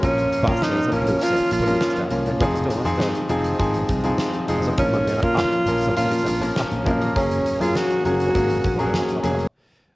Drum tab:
HH |xxxx-xxxxxxx-xxx|xxxx-xxxxxxx-xxx|xxxx-xxxxxxx-xxx|xxxx-xxxxxxx-xxx|
SD |----o-------o---|----o-------o---|----o-------o---|----o-------o---|
BD |o--o------------|o-------o-o-----|o--o----------o-|o-------o-o-----|